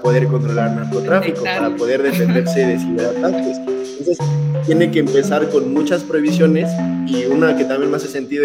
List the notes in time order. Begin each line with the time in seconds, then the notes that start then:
0.05 D3, shaker
0.40 shaker
0.48 shaker
0.57 A3
0.65 shaker
0.83 shaker
0.92 G4, shaker
1.09 G3
1.25 B4
1.35 shaker
1.52 shaker
1.60 D4
1.78 shaker
2.05 shaker
2.12 F3, shaker
2.47 E5
2.55 shaker
2.63 C4
2.98 B4, shaker
3.15 C4, shaker
3.24 shaker
3.33 E5, shaker
3.42 shaker
3.67 G4, shaker
3.77 shaker
3.84 shaker
4.20 D3, shaker
4.54 C5
4.63 shaker
4.72 A3
5.07 G4, shaker
5.23 G3, shaker
5.33 shaker
5.40 B4, shaker
5.50 shaker
5.76 D4, shaker
5.84 shaker
5.92 shaker
6.27 F3, shaker
6.62 E5
6.71 shaker
6.78 C4
7.13 B4, shaker
7.30 C4, shaker
7.40 shaker
7.48 E5, shaker
7.57 shaker
7.82 G4, shaker
7.91 shaker
8.00 shaker